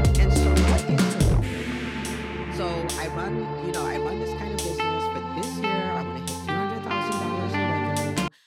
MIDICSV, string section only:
0, 0, Header, 1, 2, 480
1, 0, Start_track
1, 0, Key_signature, -1, "minor"
1, 0, Tempo, 422535
1, 1609, Time_signature, 4, 2, 24, 8
1, 9405, End_track
2, 0, Start_track
2, 0, Title_t, "String section"
2, 0, Program_c, 0, 48
2, 0, Note_on_c, 0, 50, 77
2, 0, Note_on_c, 0, 57, 70
2, 0, Note_on_c, 0, 69, 72
2, 0, Note_on_c, 0, 77, 91
2, 1563, Note_off_c, 0, 50, 0
2, 1563, Note_off_c, 0, 57, 0
2, 1564, Note_off_c, 0, 69, 0
2, 1596, Note_off_c, 0, 77, 0
2, 1610, Note_on_c, 0, 38, 71
2, 1610, Note_on_c, 0, 50, 65
2, 1610, Note_on_c, 0, 65, 64
2, 1610, Note_on_c, 0, 69, 76
2, 5411, Note_off_c, 0, 38, 0
2, 5411, Note_off_c, 0, 50, 0
2, 5411, Note_off_c, 0, 65, 0
2, 5449, Note_on_c, 0, 41, 72
2, 5449, Note_on_c, 0, 60, 69
2, 5450, Note_on_c, 0, 53, 70
2, 7324, Note_off_c, 0, 69, 0
2, 7350, Note_off_c, 0, 41, 0
2, 7350, Note_off_c, 0, 53, 0
2, 7350, Note_off_c, 0, 60, 0
2, 7368, Note_on_c, 0, 50, 69
2, 7368, Note_on_c, 0, 58, 68
2, 7369, Note_on_c, 0, 43, 77
2, 7369, Note_on_c, 0, 67, 81
2, 9269, Note_off_c, 0, 50, 0
2, 9270, Note_off_c, 0, 43, 0
2, 9270, Note_off_c, 0, 58, 0
2, 9270, Note_off_c, 0, 67, 0
2, 9289, Note_on_c, 0, 38, 76
2, 9289, Note_on_c, 0, 50, 66
2, 9289, Note_on_c, 0, 57, 68
2, 9289, Note_on_c, 0, 65, 79
2, 9405, Note_off_c, 0, 38, 0
2, 9405, Note_off_c, 0, 50, 0
2, 9405, Note_off_c, 0, 57, 0
2, 9405, Note_off_c, 0, 65, 0
2, 9405, End_track
0, 0, End_of_file